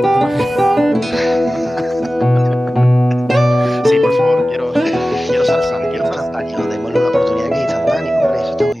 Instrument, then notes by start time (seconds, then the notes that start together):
steel-string acoustic guitar
0.03 E2 G4
0.21 D4
0.39 B3 B4
0.57 E2 G4
0.77 D4
0.91 A3 E4
1.02 B3
1.12 E2 B3
1.47 B3
1.65 E2
2.02 B3
2.21 B2
2.75 B2
3.29 B2 D5
3.65 F#4
3.84 C#3 A4
4.03 B4
4.19 D#3
4.39 E2
4.75 E4
4.93 E2 F#4
5.12 G#4
5.29 B4
5.48 E2 E5
5.83 G#4
6.03 E2
6.39 G#4
6.57 E2 E4 G#4
6.94 E4 B4
7.14 E2 C#5
7.48 G#4 E5
7.68 E2 E4
7.87 E5
8.23 E2 C#5
8.60 G#4